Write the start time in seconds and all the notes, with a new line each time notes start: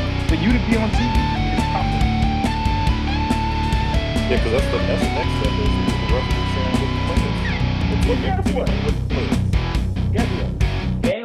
Already playing: B0 B1 F#2 B2
0.07 B1 F#2 B2, crash
0.19 snare
0.29 A1 B1 F#2 B2, kick, crash
0.50 B0, kick, crash
0.71 B0 B1 F#2 B2, snare, crash
0.93 E1 B1 F#2 B2 A5, kick, crash
1.15 D1 D2 A2 D3, kick, crash
1.36 F#1 F#5, crash
1.58 D1 D2 A2 D3 A5, snare, crash
1.79 G1 D2 A2 D3 G5, crash
1.91 snare
2.01 D1 D2 A2 D3 F#5, kick, crash
2.22 G5, kick, crash
2.44 D1 D2 A2 D3 A5, snare, crash
2.65 F#1 D2 A2 D3, kick, crash
2.87 D1 D2 A2 D3 B5, kick, crash
3.08 A5, crash
3.30 D1 D2 A2 D3, snare, crash
3.51 D2 A2 D3, crash
3.62 snare
3.72 B0 D2 A2 D3, kick, crash
3.94 D1 E5, kick, crash
4.15 D1 D2 A2 D3, snare, crash
4.37 B0 D2 A2 D3 D5, kick, crash
4.58 B0 B1 F#2 B2 C#5, kick, crash
4.74 C#5
4.79 D1 D5, crash
5.01 B0 B1 F#2 B2 F#5, snare, crash
5.16 A5
5.23 E1 B1 F#2 B2 B5, crash
5.34 snare
5.44 B0 B1 F#2 B2, kick, crash
5.66 kick, crash
5.87 B0 B1 F#2 B2, snare, crash
6.09 D1 B1 F#2 B2, kick, crash
6.30 B0 B1 F#2 B2, kick, crash
6.52 crash
6.74 B0 B1 F#2 B2, snare, crash
6.95 B1 F#2 B2, crash
7.06 snare
7.16 A1 B1 F#2 B2, kick, snare
7.38 B0, high tom
7.49 high tom
7.60 B0 B1 F#2 B2, mid tom
7.81 A1 B1 F#2 B2, floor tom
7.92 floor tom
8.03 B0 B1 F#2 B2, kick, open hi-hat
8.24 B0 B1 F#2
8.45 B0 B1 F#2, snare, open hi-hat
8.67 C1 C2 G2 C3, kick
8.89 B0 B1 F#2, kick, open hi-hat
9.11 B0 B1 F#2 B2
9.32 B0 B1 F#2, snare, open hi-hat
9.53 E1 E2 B2 E3, kick
9.75 B0 B1 F#2, kick, open hi-hat
9.96 B0 B1 F#2
10.18 B0 B1 F#2 B2, snare, open hi-hat
10.39 B0 B1 F#2
10.61 F#1 F#2 C#3 F#3, kick, open hi-hat
10.83 B0 B1 F#2
11.03 A1 A2 E3 A3, snare, open hi-hat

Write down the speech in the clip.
for you to be on TV is profitable. Yeah, because that's the that's the next step is the revenue sharing with the players. The TV guess TV what? money with the players. Guess what? They ain't